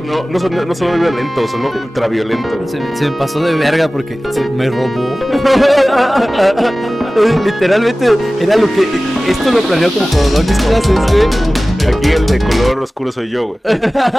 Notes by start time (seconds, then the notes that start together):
Already playing: C3 G#3 A#3 C4 D#4 F4 G#4 A#4
0.04 closed hi-hat
0.28 closed hi-hat
0.40 D#4
0.52 G#3, closed hi-hat
0.64 closed hi-hat
0.76 closed hi-hat
0.88 G#3
1.00 G#3, closed hi-hat
1.12 C4, closed hi-hat
1.24 closed hi-hat
1.48 C4, closed hi-hat
1.60 C4
1.72 F#4, closed hi-hat
1.84 closed hi-hat
1.96 closed hi-hat
2.20 closed hi-hat
2.32 C4, snare
2.44 C#3 A#3 C#4 F4 G#4 A#4, closed hi-hat
2.57 closed hi-hat
2.68 closed hi-hat
2.80 A#3, closed hi-hat
2.91 A#3, closed hi-hat
3.04 D#4
3.16 closed hi-hat
3.40 C#4, closed hi-hat
3.52 C#4
3.64 G#4, snare, closed hi-hat
3.88 closed hi-hat
4.12 closed hi-hat
4.24 F4 G#4
4.36 A#3 G#4, closed hi-hat
4.49 closed hi-hat
4.61 closed hi-hat
4.72 A#3
4.84 A#3, closed hi-hat
4.96 D#4, closed hi-hat
5.09 closed hi-hat
5.21 C5
5.32 C#4 C5, closed hi-hat
5.44 C#4
5.56 G#4 D#5, snare, closed hi-hat
5.68 D#5
5.81 closed hi-hat
6.05 closed hi-hat
6.17 F4, snare
6.28 A#3 C#4 F4 G#4 A#4 C5, closed hi-hat, riser
6.41 closed hi-hat
6.53 closed hi-hat
6.64 A#3, closed hi-hat
6.76 A#3, closed hi-hat
6.88 D#4
7.01 snare, closed hi-hat
7.23 C#4, closed hi-hat
7.36 C#4, snare, closed hi-hat
7.47 G#4
7.61 closed hi-hat
7.72 closed hi-hat
7.96 closed hi-hat
8.08 F4 G#4
8.19 A#3 G#4, closed hi-hat
8.33 closed hi-hat
8.44 closed hi-hat
8.56 A#3 D#4
8.67 A#3, closed hi-hat
8.80 D#4, closed hi-hat
8.92 C4, closed hi-hat
9.05 C4
9.16 C#4, snare, closed hi-hat
9.28 C#4, snare, closed hi-hat
9.39 G#4, snare, closed hi-hat
9.52 snare, closed hi-hat
9.64 snare, closed hi-hat
9.77 snare, closed hi-hat
9.88 closed hi-hat
10.00 F4, snare
10.12 G#1 C3 G#3 A#3 D#4, kick, closed hi-hat, crash
10.24 closed hi-hat
10.36 closed hi-hat, high conga
10.48 G#1 G#3, closed hi-hat
10.60 G#3, snare, clap, closed hi-hat
10.72 C4
10.84 G#1, kick, closed hi-hat, low conga
10.96 C4 D#4 G#4 A#4, closed hi-hat, high conga
11.08 C4, kick, closed hi-hat
11.20 D#1 C4 D#4 G#4 A#4, closed hi-hat
11.32 F#4, snare, closed hi-hat
11.45 closed hi-hat
11.56 G#1, snare, clap, closed hi-hat
11.68 closed hi-hat, high conga
11.80 G#1, kick, closed hi-hat
11.92 D#4 G#4, closed hi-hat
12.04 G#1 G#3 G#4, kick, closed hi-hat
12.16 closed hi-hat
12.28 kick, closed hi-hat, high conga
12.40 G#1 G#3, closed hi-hat
12.52 G#3, snare, clap, closed hi-hat
12.64 C4, closed hi-hat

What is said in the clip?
No, no, son, no son muy violentos, son ultra violentos. Se me, se me pasó de verga porque se me robó. Literalmente era lo que. Esto lo planeo como cuando doy mis clases, güey. Aquí el de color oscuro soy yo, güey.